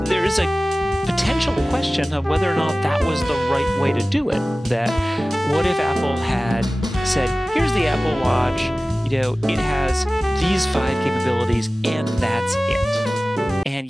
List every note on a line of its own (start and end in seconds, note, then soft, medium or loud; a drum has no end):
0.00 0.22 B1 medium
0.06 0.44 A4 loud
0.06 closed hi-hat medium
0.25 0.36 D2 medium
0.25 open hi-hat soft
0.37 0.78 E2 medium
0.37 open hi-hat soft
0.42 1.06 G4 loud
0.71 closed hi-hat medium
0.81 0.91 G2 medium
0.91 1.02 D#2 medium
0.91 open hi-hat soft
1.03 1.44 B1 medium
1.03 1.24 F4 medium
1.03 open hi-hat soft
1.25 1.57 E4 medium
1.25 kick medium
1.25 crash medium
1.48 1.58 E2 medium
1.56 1.69 D2 medium
1.56 1.99 D3 medium
1.56 2.00 G3 medium
1.56 2.00 C4 medium
1.56 2.00 F4 medium
1.56 2.00 A4 medium
1.56 open hi-hat soft
1.69 2.32 E2 medium
1.69 open hi-hat soft
2.03 closed hi-hat medium
2.26 2.91 G4 medium
2.35 2.97 G2 medium
2.35 open hi-hat soft
2.55 2.67 F3 medium
2.55 2.67 B3 medium
2.55 2.67 E4 medium
2.55 2.67 A4 medium
2.55 2.68 C5 medium
2.69 closed hi-hat medium
2.90 3.03 D5 loud
3.00 3.63 E2 medium
3.00 3.19 F3 medium
3.00 3.19 B3 medium
3.00 3.19 E4 medium
3.00 3.19 A4 medium
3.00 3.19 C5 medium
3.00 3.23 C5 medium
3.00 open hi-hat soft
3.21 4.20 B4 medium
3.21 kick medium
3.21 crash medium
3.55 open hi-hat soft
3.66 4.16 G2 medium
3.66 open hi-hat soft
3.86 3.97 D3 medium
3.86 3.98 G3 medium
3.86 3.98 C4 medium
3.86 3.98 F4 medium
3.86 3.98 A4 medium
4.00 closed hi-hat medium
4.19 muted upright bass stroke soft
4.31 4.62 B2 medium
4.31 4.50 E3 medium
4.31 4.50 A3 medium
4.31 4.50 D4 medium
4.31 4.51 G4 medium
4.31 4.51 B4 medium
4.31 open hi-hat medium
4.65 4.95 B2 medium
4.65 closed hi-hat medium
4.86 5.17 E4 medium
4.86 snare medium
4.86 open hi-hat soft
4.97 5.59 G2 medium
4.97 open hi-hat soft
5.17 5.29 E3 medium
5.17 5.29 A3 medium
5.17 5.29 D4 medium
5.17 5.29 G4 medium
5.17 5.29 D5 medium
5.31 5.50 A4 loud
5.31 closed hi-hat medium
5.51 6.58 G4 medium
5.51 open hi-hat soft
5.62 6.25 E2 medium
5.62 open hi-hat soft
5.95 6.13 F3 medium
5.95 6.14 B3 medium
5.95 6.14 E4 medium
5.95 6.14 A4 medium
5.95 6.14 C5 medium
5.95 closed hi-hat medium
6.16 open hi-hat soft
6.28 6.77 B1 medium
6.28 high tom soft
6.51 high tom medium
6.62 snare medium
6.81 6.93 G1 medium
6.81 snare medium
6.94 7.43 F#1 medium
6.94 7.50 F#4 medium
6.94 kick medium
6.94 crash medium
7.26 closed hi-hat medium
7.46 7.62 A4 medium
7.46 muted upright bass stroke soft
7.46 open hi-hat soft
7.58 8.08 A1 medium
7.58 7.82 G4 loud
7.58 open hi-hat soft
7.79 8.15 F#4 medium
7.79 kick medium
7.79 crash medium
7.91 8.10 E3 medium
7.91 8.10 A3 soft
7.91 8.10 D4 medium
7.91 8.11 G4 soft
7.91 8.11 B4 medium
8.11 8.23 F1 medium
8.11 9.11 E4 medium
8.23 8.54 F#1 medium
8.23 8.74 C#3 medium
8.23 8.73 G3 medium
8.23 8.74 F#4 medium
8.23 8.74 B4 medium
8.23 8.74 D5 medium
8.23 open hi-hat soft
8.56 8.87 E1 medium
8.56 closed hi-hat medium
8.78 open hi-hat soft
8.89 9.52 A1 medium
8.89 open hi-hat soft
9.23 closed hi-hat medium
9.43 9.54 A3 medium
9.43 9.54 D4 medium
9.43 9.55 G4 medium
9.43 9.55 C#5 medium
9.43 9.55 E5 medium
9.43 open hi-hat soft
9.55 9.86 F#1 medium
9.55 10.01 F#4 medium
9.55 open hi-hat soft
9.88 10.19 C#2 medium
9.88 closed hi-hat medium
10.05 10.11 G#4 medium
10.05 open hi-hat soft
10.09 10.22 A4 loud
10.21 10.83 C#2 medium
10.21 10.41 G4 medium
10.21 open hi-hat soft
10.41 10.72 F#4 medium
10.41 kick medium
10.41 crash medium
10.74 11.17 F#3 medium
10.74 11.17 B3 medium
10.74 11.17 E4 medium
10.74 11.69 A4 medium
10.74 11.17 A4 medium
10.74 11.18 C#5 medium
10.74 open hi-hat soft
10.86 11.49 F#2 medium
10.86 open hi-hat soft
11.20 closed hi-hat medium
11.40 open hi-hat soft
11.52 12.14 A2 medium
11.52 open hi-hat soft
11.84 12.17 F#3 medium
11.84 12.18 B3 medium
11.84 12.18 E4 medium
11.84 12.18 A4 medium
11.84 12.18 C#5 medium
11.84 closed hi-hat medium
12.05 snare soft
12.17 12.79 F#2 medium
12.17 open hi-hat soft
12.21 12.55 B4 medium
12.51 12.87 C#5 loud
12.51 closed hi-hat medium
12.71 kick medium
12.71 open hi-hat soft
12.81 13.44 A2 medium
12.81 13.07 D5 loud
12.81 open hi-hat soft
12.94 snare soft
13.05 13.37 B4 loud
13.05 snare medium
13.16 closed hi-hat medium
13.36 13.63 C#3 medium
13.36 13.63 G3 medium
13.36 13.63 F#4 medium
13.36 13.52 A4 medium
13.36 13.63 B4 medium
13.36 13.63 D5 medium
13.36 open hi-hat soft
13.47 13.63 F#2 medium
13.47 13.63 G4 medium
13.47 open hi-hat medium